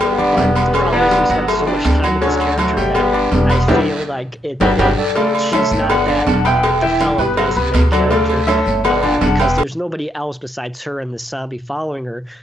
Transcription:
Already playing: G1 G3 G4 G5
0.00 G3 B3, cowbell, high conga, low conga, low agogo, long guiro
0.18 D4 D5 D6, high conga, low conga, low agogo
0.37 E1, cowbell, high conga, low timbale, short guiro
0.55 B3 B4 B5, cowbell, low agogo, short guiro
0.74 G3 C#4, cowbell, high conga, low agogo, long guiro
0.92 D3 G3 B3 D4 D5, high conga
1.11 cowbell, high conga, low timbale, low agogo, short guiro
1.29 G1 F#3 F#4 F#5, high conga, short guiro
1.48 F#3 A3, cowbell, high conga, low agogo, long guiro
1.66 D3 E3 G3 D4 D5, high conga
1.84 D2, cowbell, high conga, low timbale, low agogo, short guiro
2.03 F#3 F#4 F#5, high conga, low agogo, short guiro
2.21 D3 F#3 C#4 C#5, cowbell, low agogo, long guiro
2.40 high conga, low agogo
2.58 F#3 A3 F#4 F#5, cowbell, high conga, low timbale, low agogo, short guiro
2.77 G1 G3 G4 G5, high conga, short guiro
2.95 G3 B3, cowbell, high conga, low conga, low agogo, long guiro
3.13 D4 D5 D6, high conga, low agogo
3.32 E1 G3 B3, cowbell, high conga, low timbale, short guiro
3.49 B3 B4 B5, cowbell, high conga, low agogo, short guiro
3.68 E2 E3 G3 B3 D4 E4 G4, cowbell, high conga, high timbale, long guiro
4.60 G1 F#3 G3 B3 D4 F#4 G4, cowbell, high conga, high timbale, long guiro
4.79 G1 F#3 G3 B3 D4 F#4 G4, cowbell, high conga, high timbale, long guiro
4.98 A4 D5
5.15 C#3 A3 D5, cowbell, high conga, low agogo, long guiro
5.35 high conga, low agogo
5.52 A3 A4 C#5 E5 A5, cowbell, high conga, low timbale, low agogo, short guiro
5.71 G1, high conga, short guiro
5.82 G5
5.89 B3 B4 D5 F#5 B5, cowbell, high conga, low conga, low agogo, long guiro
6.08 D3 D4 D5, high conga, low conga, low agogo
6.27 E1 F#5 A5, cowbell, high conga, low timbale, short guiro
6.44 B3 B4 E5 G5 B5, cowbell, high conga, low agogo, short guiro
6.63 cowbell, high conga, low agogo, long guiro
6.82 E3 E4 E5 G5, high conga
7.00 cowbell, high conga, low timbale, low agogo, short guiro
7.18 G1 B3 G4 B4 B5, short guiro
7.37 F#3 F#4 F#5, cowbell, high conga, low agogo, long guiro
7.55 C#2 B3 B4 B5, high conga
7.74 D2, cowbell, high conga, low timbale, low agogo, short guiro
7.92 F#3 F#4 A4 D5 F#5, high conga, low agogo, short guiro
8.10 C#3 A3 D5, cowbell, high conga, low agogo, long guiro
8.29 high conga, low agogo
8.47 A3 A4 C#5 E5 A5, cowbell, high conga, low timbale, low agogo, short guiro
8.65 G1, high conga, short guiro
8.84 B3 B4 D5 F#5 B5, cowbell, high conga, low conga, low agogo, long guiro
9.03 D3 D4 D5, high conga, low conga, low agogo
9.21 E1 F#5 A5, cowbell, high conga, low timbale, short guiro
9.40 B3 B4 E5 G5 B5, cowbell, high conga, low agogo, short guiro
9.58 cowbell, high conga, low agogo, long guiro

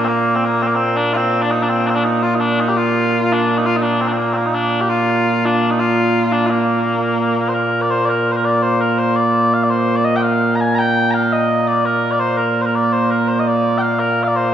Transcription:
Already playing: A#2 A#3
0.04 A#3 C4
0.35 C4
0.45 A#3
0.62 C4
0.67 A#3
0.75 C4
0.96 D4
1.13 C4 F4
1.42 D4
1.51 D#4
1.62 D4
1.69 C4
1.87 C4 D4
1.95 D4
2.04 D#4
2.23 F4
2.35 D#4
2.40 D4
2.60 D#4
2.68 G4
2.77 F4
3.32 D4
3.57 D#4
3.66 F4
3.76 D#4
3.82 D4
4.01 C4
4.08 D4
4.12 C4
4.17 A#3
4.33 A#3 C4
4.46 D#4
4.54 D4
4.81 G4
4.89 F4
5.45 D4
5.70 D#4
5.79 F4
6.32 D4
6.46 A#3 F4
7.48 C5
7.54 A#4
7.81 D5
7.91 C5
8.05 A#4 D5
8.32 C5
8.36 A#4
8.45 D5
8.62 C5
8.81 A#4
8.98 C5
9.16 D5
9.54 F5
9.63 D5
9.70 C5
9.96 D5
10.04 D#5
10.16 G5
10.22 F5
10.55 A#5
10.61 G#5
10.75 G5 A#5
11.11 F5 A#5
11.33 D#5
11.68 D5
11.85 A#4
12.11 D5
12.20 C5
12.37 A#4
12.61 C5
12.66 A#4
12.75 D5
12.92 C5
13.10 A#4
13.28 C5
13.39 D#5
13.47 D5
13.78 F5 G5
13.99 A#4
14.23 F5
14.28 D5
14.36 C5

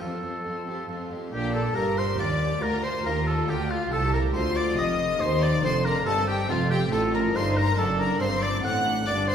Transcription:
Already playing: C4
0.00 F2 C4 F4 A4 C6
0.23 F2 C4 F4 C6
0.45 F2 C4 F4 C6
0.66 F2 C4 G4 C6
0.88 F2 C4 F4 C6
1.10 F2 C4 G4 C6
1.32 A#1 A#2 D4 G4 G5
1.53 A4 A5
1.75 G1 G2 A#3 D4 F4 G4 A#4 A#5
1.96 C5 C6
2.18 D#2 A#3 D4 F4 D5 D6
2.61 D2 F4 A#4 A#5
2.83 C5 C6
3.05 D#2 A#3 D4 F4 A#4 A#5
3.26 A4 A5
3.48 D2 A#3 D4 F4 G4 G5
3.69 F4 F5
3.90 C2 G4 A4 A5
4.13 A#4 A#5
4.33 D2 D#4 F4 G4 C5 C6
4.56 D5 D6
4.76 F1 F2 D#4 G4 D#5 D#6
5.19 D#2 D#4 C5 C6
5.42 D5 D6
5.62 F1 F2 C4 D4 D#4 G4 C5 C6
5.85 A#4 A#5
6.05 G1 G2 C4 D#4 G4 A4 A5
6.28 G4 G5
6.49 F1 F2 F4 F5
6.70 G4 G5
6.91 A1 A2 C4 D#4 F4 A4 A5
7.13 A#4 A#5
7.34 G1 G2 C4 D#4 A4 C5 C6
7.56 A#4 A#5
7.77 F#1 F#2 D4 A4 A5
7.99 A#4 A#5
8.20 G1 G2 C4 D4 A4 C5 C6
8.42 D5 D6
8.63 A1 A2 C4 D4 A4 F#5 F#6
8.85 D4
9.06 G1 G2 A#3 D4 A#4 D5 D6
9.28 C5 C6

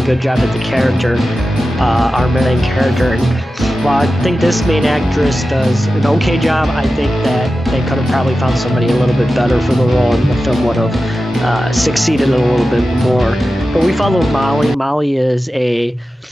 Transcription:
Already playing: E1 E2 B2
0.19 G#4 B4 C#5
0.35 A1 A2 E3 A3 E4 A4 E5, kick, snare, tambourine, crash
0.56 E4 A4 C#5, tambourine
0.74 F#1 F#2 C#3 F#3 G#4 B4 E5, tambourine, crash
0.79 snare
0.95 E1 E2 B2 G#4 B4 E5, tambourine
1.14 A2 E3 A3 G#4 B4 E5, tambourine, crash
1.19 A1, snare
1.34 G#2 D#3 G#3 G#4, tambourine
1.38 G#1 B4 C#5, kick
1.54 E2 B2 E3 G#4 B4 D5, tambourine, crash
1.58 E1, snare
1.76 F#1 F#2 C#3 F#3 G#4 B4 D5, kick
1.96 E5, kick, snare, tambourine, crash
2.01 G#4 B4
2.15 E1 E2 B2 E3 G#4 B4, kick, tambourine
2.21 E5
2.37 G#4 B4 E5, snare, tambourine, crash
2.57 F#1 F#2 C#3 F#3, kick, tambourine
2.62 F#4 C#5 F#5
2.79 snare, tambourine, crash
2.97 E1 E2 B2 E3 G#4 B4 E5, kick, tambourine
3.18 E1 E2 B2, snare, tambourine, crash
3.40 G#4 B4 C#5
3.59 A1 A2 E3 A3 E4 A4 E5, kick, snare, tambourine, crash
3.78 E4 A4 B4, tambourine
3.99 F#1 F#2 C#3 F#3 G#4 B4 E5, snare, tambourine, crash
4.20 E1 E2 B2 G#4 B4 E5, tambourine
4.38 A1 A2 E3 A3 G#4 B4 E5, tambourine
4.43 snare, crash
4.59 G#1 G#2 D#3 G#3 G#4 B4 E5, kick, tambourine
4.80 E1 E2 B2 G#4 B4 F#5, snare, tambourine, crash
4.84 E3
4.98 F#2 C#3 G#4 B4 E5
5.03 F#1 F#3, kick, tambourine
5.19 E1 E2 G#4 B4 E5
5.23 B2 E3, kick, snare, crash
5.41 E1 E2 B2 G#4 B4 F#5, ride
5.59 G#1 G#2 D#3 G#3 D#4 G#4 D#5, tambourine
5.64 snare, ride
5.83 D#4 G#4 D#5, ride
6.02 D#4 G#4 F#5, snare, ride
6.20 B1 B2 F#3 B3 E4 G#4 B4, kick, ride
6.42 E1 E2 B2, snare, ride, tambourine
6.63 D2 D3 A3 D4 A4 D5, kick, ride
6.84 kick, snare, ride
7.00 E4 A4 E5, ride
7.05 A1 A2 E3 A3, kick
7.24 snare, ride, tambourine
7.44 E1 E2 B2 G#4 B4 E5, ride
7.65 E1 E2 B2 E3, kick, snare, ride
7.85 G#4 B4 C#5, ride
8.03 F#1 F#4 C#5 F#5, tambourine
8.08 F#2 C#3 F#3, snare, ride
8.27 F#4 C#5 A5, ride
8.47 A1 A2 E3 A3 E4 A4 E5, kick, snare, ride
8.67 A1 A2 E3 E4 A4 E5, ride
8.86 C#2 C#3 G#3 C#4 G#4 C#5, snare, ride, tambourine
9.08 C#4 G#4 C#5, ride
9.29 C#4 G#4 B4, snare, ride
9.47 E2 E3 B3 E4, kick, ride
9.51 A4 E5
9.69 A1 A2 E3, snare, ride, tambourine
9.88 G2 G3 D4 G4, kick, ride
9.94 D4 G4 D5
10.11 kick, snare, ride
10.30 D2 D3 A3 D4, kick, ride
10.35 A4 D5
10.52 snare, ride, tambourine
10.72 A1 A2 E3 A4 E5, ride
10.76 E4
10.92 A1 A2 E3 A3, kick, snare, ride
11.14 E4 A4 E5, ride
11.34 B1 B2 F#3 B3 F#4 B4 F#5, snare, ride, tambourine
11.56 F#4 B4 F#5, ride
11.76 A1 A2 E3 A3 E4 A4 E5, kick, snare, ride
11.95 A1 A2 E3 E4 A4 F#5, ride
12.15 C#2 C#3 G#3 C#4, snare, ride, tambourine
12.22 C#4 G#4 C#5
12.38 C#4 G#4 C#5, ride
12.58 G#4, snare, ride
12.63 C#4 C#5
12.78 E2 E3 B3 E4 E5, kick, ride
12.82 E4 A4
12.98 A1 A2 E3, snare, ride, tambourine
13.19 G2 G3 D4 G4 D5, kick, ride
13.40 kick, snare, ride
13.60 D2 D3 A3 D4 A4 D5, kick, ride
13.81 snare, ride, tambourine
14.01 A1 A2 E3 E4 A4 E5, ride
14.21 A1 A2 E3 A3, kick, snare, ride
14.42 E4 A4 E5, ride
14.61 B1 B2 F#3 B3, snare, ride, tambourine
14.67 F#4 B4 F#5

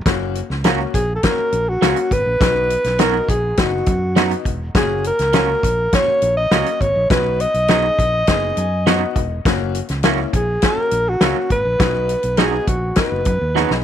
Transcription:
0.06 F#1 A#3 C#4 F#4, kick, snare, closed hi-hat
0.35 closed hi-hat
0.50 C#2, snare
0.64 F#3 A#3 C#4 F#4, snare, closed hi-hat
0.94 A#1 G#4, kick, closed hi-hat
1.16 A4
1.23 A#3 C#4 F#4 A#4, kick, snare, closed hi-hat
1.39 muted fingered electric bass stroke
1.52 A#1, closed hi-hat
1.69 F#4
1.81 C#2 F#3 A#3 C#4 F#4, snare, closed hi-hat
1.96 closed hi-hat
2.11 G#1 B4, kick, closed hi-hat
2.26 A#1
2.40 B1 B3 D#4 F#4, kick, snare, closed hi-hat
2.70 closed hi-hat
2.84 B1, snare, closed hi-hat
2.98 F#3 B3 D#4 F#4 A#4, snare, closed hi-hat
3.29 A#1 G#4, kick, closed hi-hat
3.57 F#1 B3 D#4 F#4, kick, snare, closed hi-hat
3.86 F#2, kick, closed hi-hat
4.16 F#3 B3 D#4 F#4, snare, closed hi-hat
4.31 closed hi-hat
4.45 E1, kick, closed hi-hat
4.75 F#1 A#3 C#4 F#4 G#4, kick, snare, closed hi-hat
5.04 A#4, closed hi-hat
5.19 C#2, snare, closed hi-hat
5.33 F#3 A#3 C#4 F#4, snare, closed hi-hat
5.63 A#1, kick, closed hi-hat
5.93 A#3 C#4 F#4 C#5, kick, snare, closed hi-hat
6.08 muted fingered electric bass stroke
6.22 A#1, closed hi-hat
6.37 D#5
6.51 C#2 F#3 A#3 C#4 F#4, snare, closed hi-hat
6.66 closed hi-hat
6.81 G#1 C#5, kick, closed hi-hat
6.96 A#1
7.10 B1 B3 D#4 F#4 B4, kick, snare, closed hi-hat
7.40 D#5, closed hi-hat
7.54 B1, closed hi-hat
7.68 F#3 B3 D#4 F#4 G#4, snare, closed hi-hat
7.99 A#1, kick, closed hi-hat
8.27 F#1 B3 D#4 G#4, kick, snare, closed hi-hat
8.57 F#2 G#5, closed hi-hat
8.86 F#3 B3 D#4 F#4 F#5, snare, closed hi-hat
9.16 E1 D#5, kick, closed hi-hat
9.45 F#1 A#3 C#4 F#4, kick, snare, closed hi-hat
9.75 closed hi-hat
9.89 C#2, snare, closed hi-hat
10.03 F#3 A#3 C#4 E4 F#4, snare, closed hi-hat
10.33 A#1 G#4, kick, closed hi-hat
10.62 A#3 C#4 F#4 A#4, kick, snare, closed hi-hat
10.77 muted fingered electric bass stroke
10.91 A#1, closed hi-hat
11.09 F#4
11.20 C#2 F#3 A#3 C#4 F#4, snare, closed hi-hat
11.50 G#1 B4, kick, closed hi-hat
11.65 A#1
11.79 B1 B3 D#4 F#4, kick, snare, closed hi-hat
12.09 closed hi-hat
12.23 B1, closed hi-hat
12.37 F#3 B3 D#4 F#4 G#4, snare, closed hi-hat
12.67 A#1 F#4, kick, closed hi-hat
12.96 B3 D#4 F#4 B4, kick, snare, closed hi-hat
13.12 F#1
13.25 F#2, kick, closed hi-hat
13.41 D#2
13.55 F#3 B3 D#4 F#4 G#4, snare
13.70 B1, snare

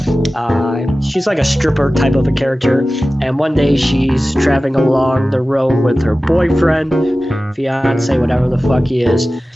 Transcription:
0.07 F#1 B3 E4 G#4 A4
0.49 F#2 B3 E4 G#4 A4
0.88 C#2
1.14 F#5
1.29 E5
1.41 C#2 C#5
1.56 B4
1.68 G#1 A4
1.83 F#4
1.94 G#1 B3 C#4 F#4 A#4
2.63 G#2 B3 C#4 F#4 A#4
3.02 C#2
3.55 G#1 B3 C#4 F#4 B4
3.82 A#1
4.09 D2
4.35 D#2 C#4 F4 F#4 G#4
4.77 D#3 C#4 F4 F#4 G#4
5.16 G#2
5.69 A#2 C#4 F4 F#4 G4
5.76 G#4
5.96 D#2
6.23 D2
6.49 D#2 C#4 F4 F#4 A#4
6.91 D#3 C#4 F4 F#4 A#4
7.30 G#2
7.83 A#2 C#4 F4 F#4 A#4
8.11 D#2
8.37 F1
8.63 F#1 B3 E4 G#4 A4
9.05 F#2 B3 E4 G#4 A4

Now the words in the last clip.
uh, she's like a stripper type of a character, and one day she's traveling along the road with her boyfriend, fiance, whatever the fuck he is,